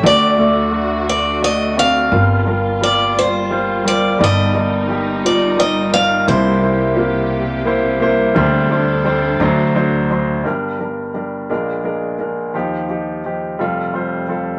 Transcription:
Already playing: felt piano G3, string section A3
0.02 upright bass D2, grand piano D2 D3 A3 F#4 D5, string section D3 F#4, steel-string acoustic guitar D5
0.37 grand piano A3 F#4 A4, felt piano A3
0.72 grand piano A3 F#4 A4
1.09 steel-string acoustic guitar D5
1.41 grand piano A3 F#4 D5, steel-string acoustic guitar D#5
1.76 grand piano A3 F#4 D5, felt piano C4, steel-string acoustic guitar F5
2.12 upright bass G1, grand piano G1 G2 G3 F4 A#4, string section G3 A#3 F4
2.46 grand piano G3 F4 A#4
2.81 grand piano G3 F4 A#4, steel-string acoustic guitar D5
3.19 steel-string acoustic guitar C5
3.51 grand piano G3 F4 C5
3.85 grand piano G3 F4 A#4, steel-string acoustic guitar D5
4.19 grand piano G1 G2 G3 D#4 D5, upright bass G1, string section D#4
4.24 steel-string acoustic guitar D#5
4.54 grand piano G3 D#4 D5
4.88 grand piano G3 D#4 G4
5.24 felt piano F4, steel-string acoustic guitar D5
5.57 grand piano G3 D#4 D5, felt piano D#4, steel-string acoustic guitar D#5
5.92 grand piano G3 D#4 D5, steel-string acoustic guitar F5
6.27 upright bass C2, grand piano C2 C3 A#3 E4 C5, string section C3 G4, steel-string acoustic guitar C5
6.61 grand piano A#3 E4 C5
6.96 grand piano A#3 E4 A#4, felt piano E4
7.66 grand piano A#3 E4 C5
8.00 grand piano A#3 E4 C5, felt piano A#3
8.35 grand piano D2 D3 G3 D4 C5, upright bass D2, string section D4 A4
8.70 grand piano G3 D4 C5
9.05 grand piano G3 D4 C5
9.40 upright bass D2, grand piano D2 D3 F#3 D4 C5, string section F#3
9.75 grand piano F#3 D4 C5
10.10 grand piano F#3 D4 C5
10.44 grand piano G1 G2 G3 D4 A#4
10.79 grand piano G3 D4 A#4
11.14 grand piano G3 D4 A#4
11.50 grand piano A#1 A#2 G#3 D4 A#4
11.84 grand piano G#3 D4 A#4
12.19 grand piano G#3 D4 A#4
12.54 grand piano D#2 F3 D#4 G4
12.89 grand piano F3 D#4 G4
13.24 grand piano F3 D#4 G4
13.59 grand piano F1 F2 G3 F4 A4
13.94 grand piano G3 F4 C5
14.28 grand piano G3 F4 A4

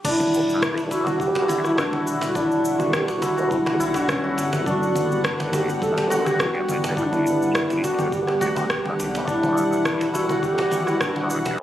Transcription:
0.05 analog synth bass E1, analog synth pad D3 G3 E4 F#5, santur D4, duduk E4, kick, crash, shaker
0.20 low conga, shaker
0.34 shaker
0.50 shaker
0.62 kick, cross-stick, low conga, shaker
0.78 cajon slap, shaker
0.91 santur E4, duduk F#4, cajon bass, shaker
1.06 santur F#4, low conga, shaker
1.20 analog synth bass D1, duduk G4, kick, shaker
1.35 santur F#4, cajon bass, cajon slap
1.48 santur E4, cajon slap, low conga, shaker
1.64 duduk E4, santur F#4, cross-stick, shaker
1.78 duduk D4, kick, cross-stick, shaker
1.93 santur F#4, cajon slap, low conga
2.07 analog synth bass E1, shaker
2.21 cajon bass, cajon slap, shaker
2.30 duduk F#4
2.35 santur D4, duduk E4, kick, low conga, shaker
2.52 shaker
2.65 shaker
2.80 duduk F#4, low conga, shaker
2.93 duduk G4, kick, cross-stick, shaker
3.08 duduk F#4, cajon slap, shaker
3.22 santur E4, cajon bass, low conga, shaker
3.37 analog synth bass E1, santur F#4, shaker
3.51 duduk E4, kick, shaker
3.66 santur F#4, cross-stick, cajon slap, low conga
3.80 analog synth bass B1, santur E4, shaker
3.94 duduk D4, santur F#4, cajon bass, shaker
4.09 duduk C#4, kick, cross-stick, low conga, shaker
4.24 santur F#4
4.38 analog synth bass G1, cajon slap, shaker
4.53 cajon slap, low conga, shaker
4.66 analog synth bass G1, analog synth pad B3, santur D4, duduk F#4, kick, shaker
4.83 shaker
4.96 low conga, shaker
5.12 shaker
5.24 kick, cross-stick, shaker
5.40 cajon slap, low conga, shaker
5.53 santur F#4, duduk G4, cajon bass, shaker
5.68 santur G4, shaker
5.82 analog synth bass D1, duduk A4, kick, low conga, shaker
5.97 santur G4, cajon bass, cajon slap
6.10 santur F#4, cajon slap, shaker
6.26 santur G4, duduk G4, cross-stick, low conga, shaker
6.39 duduk F#4, kick, cross-stick, shaker
6.54 santur G4, cajon slap
6.68 analog synth bass G1, low conga, shaker
6.84 cajon bass, cajon slap, shaker
6.97 santur D4, duduk E4, kick, shaker
7.04 duduk D4
7.12 duduk E4, low conga, shaker
7.27 shaker
7.42 shaker
7.55 kick, cross-stick, low conga, shaker
7.70 cajon slap, shaker
7.83 santur F#4, duduk F#4, cajon bass, shaker
7.98 analog synth bass G1, santur G4, low conga, shaker
8.12 duduk G4, kick, shaker
8.27 santur G4, cross-stick, cajon slap
8.41 analog synth bass D2, santur F#4, low conga, shaker
8.56 santur G4, cajon bass, shaker
8.70 analog synth bass D1, kick, cross-stick, shaker
8.85 santur G4, low conga
8.99 analog synth bass B1, cajon slap, shaker
9.15 cajon slap, shaker
9.27 analog synth bass E1, analog synth pad E3 F#5, santur D4, duduk E4, kick, shaker
9.43 low conga, shaker
9.57 shaker
9.73 shaker
9.85 kick, cross-stick, low conga, shaker
10.01 cajon slap, shaker
10.14 santur E4, duduk F#4, cajon bass, shaker
10.29 santur F#4, low conga, shaker
10.43 analog synth bass D1, duduk G4, kick, shaker
10.58 santur F#4, cajon bass, cajon slap
10.71 santur G4, cajon slap, low conga, shaker
10.87 duduk E4, santur F#4, cross-stick, shaker
11.01 duduk D4, kick, cross-stick, shaker
11.16 santur F#4, cajon slap, low conga
11.30 analog synth bass E1, shaker
11.45 cajon bass, cajon slap, shaker

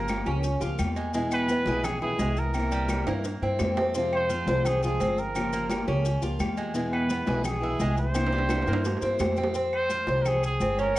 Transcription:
Already playing: upright bass G1, cuban tres A#3, trumpet A#4
0.08 nylon-string guitar F3 A#3 F4 G4, high conga, low agogo, claves, maracas
0.26 upright bass C#2, nylon-string guitar F3 A#3 F4 G4, cuban tres C#4, high conga, maracas
0.43 muted nylon-string guitar stroke, high conga, low agogo, maracas
0.60 upright bass C#2, nylon-string guitar F3 A#3 F4 G4, cuban tres F4, high conga, maracas
0.79 upright bass E2, nylon-string guitar A#3 F4 G4, high conga, low agogo, claves, maracas
0.96 cuban tres G#3, high conga, low agogo, maracas
1.14 nylon-string guitar B2 E3 G#3 B3 E4, cuban tres G#3, high conga, maracas
1.31 trumpet B4, high conga, low agogo, claves, maracas
1.48 nylon-string guitar E3 G#3 B3 E4, cuban tres B3, high conga, low agogo, maracas
1.66 upright bass B1, nylon-string guitar E3 G#3 B3 E4, cuban tres G#4, high conga, maracas
1.84 trumpet G#4, muted nylon-string guitar stroke, high conga, low conga, low agogo, claves, maracas
2.01 nylon-string guitar E3 G#3 B3 E4, cuban tres E4, trumpet G#4, high conga, low conga
2.18 upright bass C2, nylon-string guitar E3 G#3 B3 E4, cuban tres G#3, high conga, low timbale, low agogo, maracas
2.37 trumpet A#4, maracas
2.54 nylon-string guitar C3 E3 A#3 C4 E4, high conga, low agogo, claves, maracas
2.71 cuban tres G3, high conga, maracas
2.88 nylon-string guitar E3 A#3 C4 E4, high conga, low agogo, claves, maracas
3.06 upright bass G2, nylon-string guitar E3 A#3 C4 E4, cuban tres A#3, high conga, high timbale, maracas
3.24 muted nylon-string guitar stroke, high conga, high timbale, low agogo, maracas
3.42 upright bass G2, nylon-string guitar E3 A#3 C4 E4, cuban tres C4, high conga
3.59 upright bass F2, nylon-string guitar E3 A#3 C4 E4, high conga, low timbale, low agogo, claves, maracas
3.77 cuban tres C4, high conga, low timbale, low agogo, maracas
3.95 nylon-string guitar C3 F3 G#3 C4 F4, cuban tres C4, maracas
4.12 trumpet C5, high conga, low agogo, claves
4.30 nylon-string guitar F3 G#3 C4 F4, cuban tres F4, high conga, low agogo, maracas
4.47 upright bass C2, nylon-string guitar F3 G#3 C4 F4, cuban tres C5, high conga, maracas
4.65 trumpet G#4, muted nylon-string guitar stroke, high conga, low conga, low agogo, claves, maracas
4.82 nylon-string guitar F3 G#3 C4 F4, cuban tres G#4, trumpet G#4, high conga, maracas
5.00 upright bass G1, nylon-string guitar F3 C4 F4, cuban tres C4, high conga, low agogo, maracas
5.18 trumpet A#4, maracas
5.35 nylon-string guitar C#3 F3 A#3 F4 G4, high conga, low agogo, claves, maracas
5.53 cuban tres A#3, maracas
5.69 nylon-string guitar F3 A#3 F4 G4, high conga, low agogo, claves, maracas
5.87 upright bass C#2, nylon-string guitar F3 A#3 F4 G4, cuban tres C#4, high conga, maracas
6.05 muted nylon-string guitar stroke, high conga, low agogo, maracas
6.22 upright bass C#2, nylon-string guitar F3 A#3 F4 G4, cuban tres F4, high conga, maracas
6.40 upright bass E2, nylon-string guitar A#3 F4 G4, high conga, low agogo, claves, maracas
6.57 cuban tres G#3, high conga, low agogo, maracas
6.74 nylon-string guitar B2 E3 G#3 B3 E4, cuban tres G#3, high conga, maracas
6.93 trumpet B4, high conga, low agogo, claves
7.08 nylon-string guitar E3 G#3 B3 E4, cuban tres B3, high conga, low agogo, maracas
7.26 upright bass B1, nylon-string guitar E3 G#3 B3 E4, cuban tres G#4, high conga, maracas
7.44 trumpet G#4, muted nylon-string guitar stroke, high conga, low conga, low agogo, claves, maracas
7.61 nylon-string guitar E3 G#3 B3 E4, cuban tres E4, high conga
7.79 upright bass C2, nylon-string guitar E3 G#3 B3 E4, cuban tres G#3, high conga, low agogo, maracas
7.97 trumpet C5, high conga, maracas
8.13 nylon-string guitar C3 E3 A#3 C4 E4, high conga, high timbale, low agogo, claves, maracas
8.27 high timbale
8.32 cuban tres G3, high conga
8.38 high timbale
8.49 nylon-string guitar E3 A#3 C4 E4, high conga, high timbale, low agogo, claves, maracas
8.62 high timbale
8.66 upright bass G2, nylon-string guitar E3 A#3 C4 E4, cuban tres A#3, high conga, maracas
8.73 high timbale
8.85 muted nylon-string guitar stroke, high conga, low timbale, low agogo, maracas
8.97 low timbale
9.02 upright bass G2, nylon-string guitar E3 A#3 C4 E4, cuban tres C4, high conga, maracas
9.19 upright bass F2, nylon-string guitar E3 A#3 C4 E4, high conga, low timbale, low agogo, claves, maracas
9.32 low timbale
9.37 cuban tres C4, high conga, low agogo, maracas
9.44 low timbale
9.55 cuban tres C4, high conga, maracas
9.72 trumpet C5, high conga, low agogo, claves
9.90 cuban tres F4, high conga, low agogo, maracas
10.07 upright bass C2, cuban tres C5, high conga, maracas
10.22 trumpet A#4, high conga, low conga, low agogo, claves, maracas
10.28 trumpet G#4
10.43 cuban tres G#4, trumpet G#4, high conga, maracas
10.60 upright bass G1, cuban tres C4, high conga, low agogo, maracas
10.78 cuban tres C#4, trumpet A#4, high conga, maracas

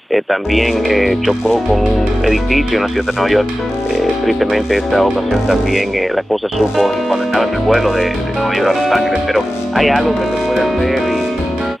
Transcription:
0.44 upright bass C#2, grand piano B3 D#4 E4 G#4, long guiro
0.65 high timbale
0.75 grand piano B3 D#4 E4 G#4
0.85 high timbale, short guiro
1.05 upright bass G#1, short guiro
1.25 high timbale, long guiro
1.56 grand piano B3 D#4 E4 F#4
1.66 upright bass F#1, high timbale, short guiro
1.86 high timbale, short guiro
1.96 grand piano B3 D#4 E4 F#4
2.07 grand piano A3 B3 E4 G#4, high timbale, long guiro
2.27 high timbale
2.37 grand piano A3 B3 E4 B4
2.47 short guiro
2.67 upright bass C#2, high timbale, short guiro
2.88 high timbale, long guiro
3.08 upright bass B1
3.18 grand piano A3 B3 E4 G#4
3.28 upright bass A1, high timbale, short guiro
3.49 high timbale, short guiro
3.59 grand piano A3 B3 E4 B4
3.69 grand piano B3 C#4 E4 G4, long guiro
3.89 high timbale
3.99 grand piano B3 C#4 E4 G4
4.09 high timbale, short guiro
4.29 upright bass C#2, short guiro
4.50 high timbale, long guiro
4.80 grand piano B3 C#4 E4 G4
4.90 upright bass G#1, high timbale, low timbale, short guiro
5.11 high timbale, short guiro
5.21 grand piano B3 C#4 E4 A4
5.31 upright bass G#1, grand piano G#3 C4 D#4, high timbale, long guiro
5.51 upright bass G#1, grand piano G#3 C4 D#4, high timbale, long guiro
6.52 upright bass G#1, grand piano G#3 C4 D#4, high timbale, long guiro
6.74 tenor saxophone B3, alto saxophone D#4
6.93 grand piano G#3 B3 D#4 E4, high bongo, high conga, long guiro
7.13 high bongo, high conga, high timbale
7.33 grand piano G#3 B3 D#4 E4, high bongo, high conga, high timbale, short guiro
7.49 upright bass G#1, tenor saxophone B3, alto saxophone D#4
7.54 tenor saxophone C#4, alto saxophone E4, high conga, short guiro
7.74 grand piano G#3 B3 D#4 E4, tenor saxophone B3, alto saxophone D#4, high bongo, high conga, high timbale, long guiro
7.94 high bongo, high conga
8.14 upright bass B1, grand piano G#3 B3 D#4 E4, high bongo, low bongo, high conga, high timbale, short guiro
8.34 tenor saxophone A3, alto saxophone C#4, high conga, high timbale, short guiro
8.55 grand piano A3 C#4 D4 F#4, tenor saxophone B3, alto saxophone D4, high bongo, high conga, high timbale, long guiro
8.75 tenor saxophone D4, alto saxophone F#4, high bongo, high conga, high timbale
8.95 grand piano A3 C#4 D4 F#4, high bongo, high conga, short guiro
9.15 upright bass E2, high conga, high timbale, short guiro
9.36 grand piano G#3 B3 D4 F4, high bongo, high conga, high timbale, long guiro
9.56 high bongo, high conga
9.75 upright bass A1, grand piano G#3 B3 D4 F4, high bongo, low bongo, high conga, high timbale, short guiro
9.96 tenor saxophone A3, alto saxophone D#4, high conga, high timbale, short guiro
10.16 grand piano F#3 B3 C#4 E4, high bongo, high conga, long guiro
10.36 high bongo, high conga, high timbale
10.56 grand piano F#3 B3 C#4 D#4, high bongo, high conga, high timbale, short guiro
10.77 upright bass E2, tenor saxophone C#4, alto saxophone E4, high conga, short guiro
10.97 grand piano F#3 B3 C#4 E4, tenor saxophone A3, alto saxophone D#4, high bongo, high conga, high timbale, long guiro
11.18 high bongo, high conga
11.37 upright bass D#2, grand piano F#3 B3 C#4 E4, high bongo, low bongo, high conga, high timbale, short guiro
11.58 tenor saxophone A3, alto saxophone C#4, high conga, high timbale, short guiro

